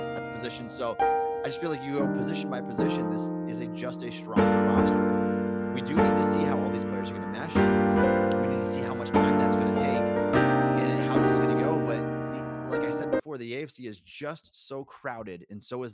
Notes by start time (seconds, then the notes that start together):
Already playing: C3 A#3 D#4 G4 A#4 D#5 F5
0.99 A#4 G5
1.98 D#3 G3 D4
2.78 F3 D#4 A4
4.36 G2 A#3 D4 F4 A4
4.76 G2 A#3 D4 F4 A4
5.96 G2 A#3 D4 F4 A4
7.55 G2 A#3 D4 F4 G4
7.95 G2 A#3 D4 F4 B4
8.03 C5
9.14 G2 A3 D4 F4 A4
9.20 A#3
9.76 A4 F5
9.94 F4 D5
10.16 D4 A#4
10.33 C3 A#3 D4 D#4 G4
11.14 C3 A#3 D4 D#4 F#4
11.23 G4
12.72 D4 A#4
13.13 D#4 C5